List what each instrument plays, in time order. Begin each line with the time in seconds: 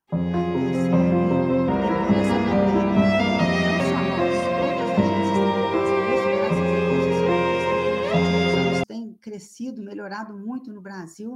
0.12 grand piano F2, cello F3, violin G#4
0.34 grand piano F4
0.55 grand piano C3
0.74 grand piano C4
0.93 grand piano F2, cello G3, violin C5
1.12 grand piano F4
1.29 grand piano C3, cello F3
1.49 grand piano C4
1.68 grand piano C2, cello E3, violin A#4
1.89 grand piano E4
2.08 grand piano G2, violin G#4
2.29 grand piano A#3
2.51 grand piano C2, cello G3, violin G4
2.74 grand piano E4
2.96 grand piano G2, violin E5
3.20 grand piano A#3, violin F5
3.40 grand piano F2, cello G4, violin D#5
3.80 grand piano C3, violin C#5
4.18 cello F4, grand piano F4, violin C5
4.58 grand piano C5
4.62 violin C#5
4.70 violin C5
4.80 violin A#4
4.88 violin C5
4.97 grand piano G2, cello E4, violin A#4
5.35 grand piano G3, cello G4
5.74 grand piano E4, violin C5
6.11 grand piano C5
6.32 violin C#5
6.50 grand piano F2, cello G#4, violin C5
6.90 grand piano C3
7.10 violin A#4
7.27 grand piano F4, cello A#4, violin C5
7.69 cello G#4, grand piano C5
8.13 grand piano F2, violin F5
8.54 grand piano C3